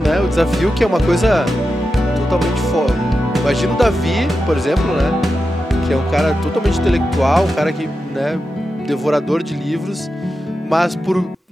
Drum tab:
SD |----o-------o---|----o-------o---|----o-------o---|----o-------o-oo|
BD |o-------o-o-----|o-------o-o-----|o-------o-o-----|o-------o-o-----|

SD |----------------|----------------|
BD |----------------|----------------|